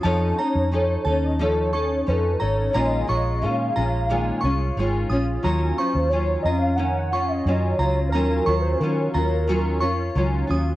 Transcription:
X:1
M:4/4
L:1/16
Q:1/4=89
K:Ebm
V:1 name="Synth bell"
=a2 b2 z2 a3 z ^c' z3 b z | b2 d'2 z2 b3 z d' z3 e' z | b2 d'2 z2 b3 z d' z3 b z | b2 d'2 z2 b3 z d' z3 e' z |]
V:2 name="Soft synth lead"
z2 ^c2 c2 c e c4 _c2 ^c c | e4 f8 z4 | z2 =c2 d2 e f g3 e3 d2 | B2 B =c B8- B2 z2 |]
V:3 name="Steel-string acoustic guitar"
[F,^CE=A]2 [CE]2 [F,CEA]2 [CEA]2 [F,CEA]2 [CEA]2 [F,CEA]2 [CEA]2 | [B,,E,A,DF]2 [A,DF]2 [E,A,DF]2 [A,DF]2 [B,,E,A,DF]2 [A,DF]2 [E,A,DF]2 [A,DF]2 | [E,G,DF]2 [G,DF]2 [E,G,DF]2 [DF]2 [E,D]2 [DF]2 [E,G,DF]2 [G,DF]2 | [E,G,DF]2 [G,DF]2 [E,G,DF]2 [G,DF]2 [E,G,DF]2 [DF]2 [E,G,DF]2 [G,DF]2 |]
V:4 name="Fingered electric bass" clef=bass
F,,2 z F,,3 E,,6 F,,2 ^G,,,2 | B,,,2 B,,,2 B,,2 B,,,4 =C,,2 A,,,2 B,,,2 | E,,2 z E,,3 F,,6 G,,2 D,,2 | E,,2 E,,2 E,2 E,,4 F,,2 D,,2 E,,2 |]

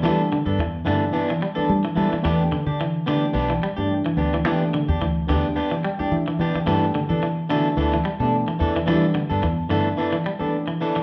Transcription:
X:1
M:4/4
L:1/16
Q:"Swing 16ths" 1/4=109
K:G
V:1 name="Clean electric guitar"
[B,DA] z2 [B,DA] z2 [E,B,DA] z [E,B,D] z2 [B,DA] z2 [E,B,DA] z | [B,DG] z2 [DG] z2 [B,DG] z [B,DG] z2 [DG] z2 [B,DG] z | [B,DG] z2 [DG] z2 [B,DG] z [B,DG] z2 [DG] z2 [B,DG] z | [E,B,DA] z2 [B,DA] z2 [E,B,DA] z [E,B,DA] z2 [DA] z2 [E,DA] z |
[E,B,DA] z2 [B,DA] z2 [E,B,DA] z [E,B,DA] z2 [B,DA] z2 [E,B,DA] z |]
V:2 name="Tine electric piano"
z16 | z16 | z8 z2 g2 e2 d2 | z16 |
z16 |]
V:3 name="Tine electric piano"
[E,A,DG]3 z3 [E,A,DG]2 z3 [E,A,DG]2 z3 | [E,A,DG]3 z3 [E,A,DG]2 z3 [E,A,DG]2 z3 | [E,A,DG]3 z3 [E,A,DG]2 z3 [E,A,DG]2 z3 | [E,A,DG]3 z3 [E,A,DF]2 z3 [E,A,DG]2 z3 |
[E,A,DG]3 z3 [E,A,DA]2 z3 [E,A,DG]2 z3 |]
V:4 name="Clean electric guitar" clef=bass
E,2 D,2 E,2 D,2 z E, G,2 z E,2 E, | E,2 D,2 E,2 D,2 z E, G,2 z E,2 E, | E,2 D,2 E,2 D,2 z E, G,2 z E,2 E, | E,2 D,2 E,2 D,2 z E, G,2 z E,2 E, |
E,2 D,2 E,2 D,2 z E, G,2 z E,2 E, |]
V:5 name="Fingered electric bass" clef=bass
G,3 G,, E,,2 G,,2 z4 G, z G, z | E,,2 z D,4- D, B,,,2 z G,,2 z D,,2 | E,3 E,, D,,2 E,,2 z4 E, z E, z | G,,2 z E,4- E, D,,2 z B,,2 z E,,2 |
G,3 G,, E,,2 G,,2 z8 |]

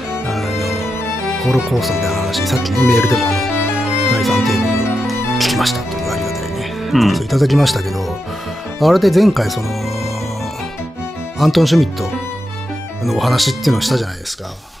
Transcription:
X:1
M:6/8
L:1/16
Q:3/8=103
K:Em
V:1 name="Violin"
f2 g2 c'4 b2 a2 | g4 f2 e6 | d2 f2 b4 a2 g2 | e2 ^g2 ^b4 =b2 a2 |
e2 f2 b2 a2 g2 f2 | e8- e2 z2 | d2 e2 a4 g2 f2 | e4 d2 c6 |
f2 g2 c'4 b2 a2 | g2 e2 f2 e2 f2 e2 | d2 f2 b4 a2 g2 | e2 ^g2 ^b4 =b2 a2 |]
V:2 name="Violin"
F2 G2 c4 B2 A2 | G4 F2 E6 | D2 F2 B4 A2 G2 | E2 ^G2 ^B4 =B2 A2 |
E2 F2 B2 A2 G2 F2 | E8- E2 z2 | D2 E2 A4 G2 F2 | E4 D2 C6 |
F2 G2 c4 B2 A2 | G2 E2 F2 E2 F2 E2 | D2 F2 B4 A2 G2 | E2 ^G2 ^B4 =B2 A2 |]
V:3 name="Viola"
A,12 | G,6 G,6 | C6 D6 | D6 C6 |
C6 B,6 | G,6 G,2 A,2 D2 | G,2 G,2 G,2 G,2 G,2 G,2 | A,2 A,2 A,2 A,2 A,2 A,2 |
B,2 B,2 B,2 B,2 B,2 B,2 | B,2 B,2 B,2 B,2 B,2 B,2 | z4 C z4 z D z | z4 D z4 z C z |]
V:4 name="Cello" clef=bass
^D,,12 | E,,12 | F,,6 G,,6 | ^G,,6 A,,6- |
A,,6 B,,6 | E,,8- E,,2 z2 | E,,2 E,,2 E,,2 E,,2 E,,2 E,,2 | E,,2 E,,2 E,,2 E,,2 E,,2 E,,2 |
^D,,2 D,,2 D,,2 D,,2 D,,2 D,,2 | E,,2 E,,2 E,,2 E,,2 E,,2 E,,2 | F,,6 G,,6 | ^G,,6 A,,6 |]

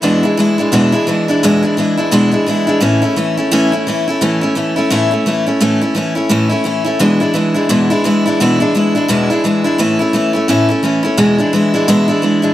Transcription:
X:1
M:4/4
L:1/8
Q:"Swing" 1/4=172
K:A
V:1 name="Steel-string acoustic guitar"
[E,,B,,E,G,DE] [E,G,DE] [E,G,DE] [E,G,DE] [E,,B,,E,G,DE] [E,G,DE] [E,G,DE] [E,G,DE] | [E,,B,,E,G,DE] [E,G,DE] [E,G,DE] [E,G,DE] [E,,B,,E,G,DE] [E,G,DE] [E,G,DE] [E,G,DE] | [A,,E,A,CE] [A,CE] [E,A,CE] [A,CE] [A,,E,A,CE] [A,CE] [E,A,CE] [A,CE] | [A,,E,A,CE] [A,CE] [E,A,CE] [A,CE] [A,,E,A,CE] [A,CE] [E,A,CE] [A,CE] |
[A,,E,A,CE] [A,CE] [E,A,CE] [A,CE] [A,,E,A,CE] [A,CE] [E,A,CE] [A,CE] | [E,,B,,E,G,DE] [E,G,DE] [E,G,DE] [E,G,DE] [E,,B,,E,G,DE] [E,G,DE] [E,G,DE] [E,G,DE] | [E,,B,,E,G,DE] [E,G,DE] [E,G,DE] [E,G,DE] [E,,B,,E,G,DE] [E,G,DE] [E,G,DE] [E,G,DE] | [A,,E,A,CE] [A,CE] [E,A,CE] [A,CE] [A,,E,A,CE] [A,CE] [E,A,CE] [A,CE] |
[E,,B,,E,G,DE] [E,G,DE] [E,G,DE] [E,G,DE] [E,,B,,E,G,DE] [E,G,DE] [E,G,DE] [E,G,DE] |]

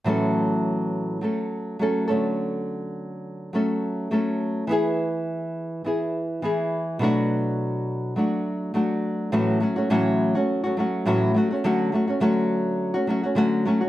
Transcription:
X:1
M:4/4
L:1/16
Q:"Swing 16ths" 1/4=104
K:A
V:1 name="Nylon-string guitar"
[A,,E,F,A,CA]8 [F,A,CA]4 [F,A,CA]2 [D,F,A,CA]2- | [D,F,A,CA]8 [F,A,CA]4 [F,A,CA]4 | [E,B,EG]8 [E,B,EG]4 [E,B,EG]4 | [B,,F,A,DF]8 [F,A,DF]4 [F,A,DF]4 |
[A,,E,F,A,CF]2 [F,A,CF] [F,A,CF] [A,,E,F,A,CF]3 [F,A,CF]2 [F,A,CF] [F,A,CF]2 [A,,E,F,A,CF]2 [F,A,CF] [A,CF] | [D,F,A,CF]2 [F,A,CF] [A,CF] [D,F,A,CF]4- [D,F,A,CF] [A,CF] [F,A,CF] [A,CF] [D,F,A,CF]2 [F,A,CF] [A,CF] |]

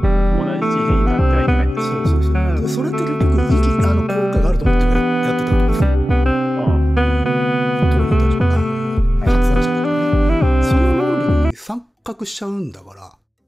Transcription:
X:1
M:4/4
L:1/16
Q:"Swing 16ths" 1/4=104
K:Em
V:1 name="Tine electric piano"
[E,B,DG]2 [E,B,DE]4 [E,B,DG]2 [C,CDG]4 z2 [D,A,CEF]2- | [D,A,CEF]2 [D,A,CF]4 [D,A,CF]2 [C,A,B,FG]6 z2 | [E,B,DG]2 [E,B,DG]4 [E,B,DG]2 [C,CDG]4 z2 [D,A,CF]2- | [D,A,CF]2 [C,D,A,F]4 [D,A,CF]2 [C,A,B,G]6 z2 |
[E,B,DG]2 [E,B,DG]4 [E,B,DG]2 [C,CDG]4 z2 [D,A,CF]2 |]
V:2 name="Alto saxophone"
G,4 A,3 B, C2 B,2 A,3 z | F,2 z2 A,3 B, A,4 G,3 z | B,2 B,4- B, A, G,2 B, C3 z2 | B,2 B,4- B, A, A,2 B, A,3 z2 |
B,2 B,2 D3 E C4 D3 E |]
V:3 name="808-style bass" clef=bass
E,,,3 z3 G,,,2 C,,2 C,,2 z2 D,,2- | D,,3 z3 D,,2 C,,2 E,,2 z2 D,,,2 | E,,,3 z3 G,,,2 C,,2 C,,2 z2 D,,2- | D,,3 z3 D,,2 C,,2 E,,2 z2 D,,,2 |
E,,,3 z3 G,,,2 C,,2 C,,2 z2 D,,2 |]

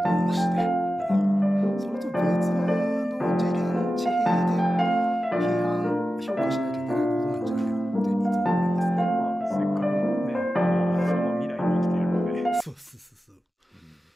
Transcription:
X:1
M:4/4
L:1/16
Q:"Swing" 1/4=114
K:F
V:1 name="Grand piano"
a2 g2 f3 e3 d4 c2 | d3 c d8- d2 f2 | a2 g2 f3 e d4 B3 d | e12 z2 f2 |
a2 g2 f3 e3 d4 c2 | d3 c d8- d2 f2 |]
V:2 name="Grand piano"
[F,,,F,,]4 [F,CA]4 [G,,,G,,]4 [B,CG]4 | [F,,,F,,]4 [A,CA]4 [F,,,F,,]4 [_A,_CF]4 | [F,,,F,,]4 [A,CF]4 [B,,,B,,]4 [A,DF]4 | [C,E]4 [B,,D]4 [A,,C]4 [G,,B,]4 |
[F,,,F,,]4 [A,CF]4 [G,,,G,,]4 [B,CE]4 | [F,,,F,,]4 [A,CF]4 [F,,,F,,]4 [_A,_CF]4 |]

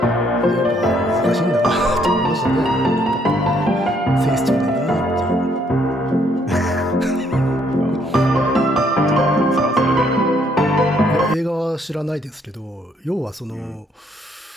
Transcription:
X:1
M:2/4
L:1/16
Q:1/4=74
K:F
V:1 name="Honky-tonk piano"
d2 c d e2 d2 | d' c' b a2 b a b | =b a g f2 e d e | f8- |
f6 z2 | [K:C] [dd'] [cc'] [ee'] [dd']2 [cc']2 [dd'] | [cc'] [Bb]3 [Aa] [Bb]2 [cc'] |]
V:2 name="Honky-tonk piano" clef=bass
[B,,,B,,]2 [F,B,F]2 [F,,,F,,]2 [F,B,F]2 | [F,,,F,,]2 [F,A,F]2 [C,,C,]2 [F,A,F]2 | [G,,,G,,]2 [F,G,D]2 [C,,C,]2 [G,B,C]2 | [F,,,F,,]2 [F,A,C]2 [C,,C,]2 [F,A,C]2 |
[F,,,F,,]2 [F,A,C]2 [C,,C,]2 [F,A,C]2 | [K:C] [C,,C,]2 [E,G,C]2 [G,,,G,,]2 [E,G,C]2 | [C,,C,]2 [E,G,C]2 [G,,,G,,]2 [_A,,,_A,,]2 |]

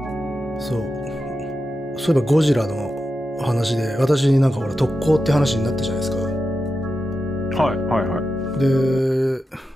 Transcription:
X:1
M:4/4
L:1/16
Q:1/4=53
K:F#m
V:1 name="Pipe organ"
[Fcf]4 [^Ec^e]8- [Ece]2 z2 | [FAc]6 d2 [FAc]6 A F |]
V:2 name="Pipe organ" clef=bass
[C,G,C]16 | [F,,,F,,F,A,C]16 |]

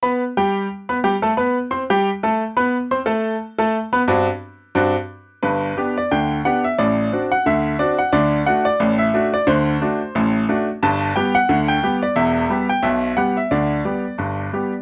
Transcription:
X:1
M:2/4
L:1/16
Q:"Swing 16ths" 1/4=89
K:G
V:1 name="Grand piano"
[B,Bb]2 [G,Gg]3 [B,Bb] [G,Gg] [A,Aa] | [B,Bb]2 [Ccc'] [G,Gg]2 [A,Aa]2 [B,Bb]- | [B,Bb] [Ccc'] [A,Aa]3 [A,Aa]2 [B,Bb] | [G,,CDF]2 z2 [G,,CDF]2 z2 |
B3 d g2 f e | d3 f e2 d f | d2 f d2 e2 d | c6 z2 |
a2 g f2 g2 d | e3 g e2 f e | d8 |]
V:2 name="Grand piano"
z8 | z8 | z8 | z8 |
[G,,,G,,]2 [B,DG]2 [D,,D,]2 [B,DG]2 | [A,,,A,,]2 [CDF]2 [D,,D,]2 [CDF]2 | [D,,D,]2 [A,DF]2 [A,,,A,,]2 [A,DF]2 | [D,,D,]2 [A,DF]2 [A,,,A,,]2 [A,DF]2 |
[G,,,G,,]2 [G,B,G]2 [D,,D,]2 [G,B,G]2 | [E,,,E,,]2 [G,B,G]2 [B,,,B,,]2 [G,B,G]2 | [D,,D,]2 [G,B,G]2 [G,,,G,,]2 [G,B,G]2 |]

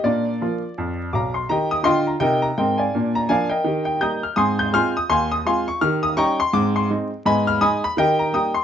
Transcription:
X:1
M:4/4
L:1/8
Q:"Swing" 1/4=167
K:Eb
V:1 name="Grand piano"
[Fd]6 [fbd'] c' | [egb] e' [egc'] b [Beg] b [Beg] [dfa]- | [dfa] b [dfa] [Beg]2 g [be'g'] f' | [ac'e'] g' [ac'f'] e' [fac'] e' [fac'] _d' |
f' e' [gb_d'] c' =d' c' z2 | [ea_c'] f' [ac'e'] c' [Beg] b [gbe'] =c' |]
V:2 name="Grand piano"
[B,,D]2 [F,B,F]2 F,,2 [_C,,_C,]2 | [E,G]2 [D,F]2 [C,E]2 [A,,C]2 | [B,,D]2 [F,B,D]2 [E,G]2 [G,B,E]2 | [A,,C]2 [A,CF]2 E,,2 [A,CF]2 |
[E,G]2 [G,_DE]2 [A,,C]2 [A,CE]2 | [A,,_C]2 [A,E]2 [E,G]2 [G,B,E]2 |]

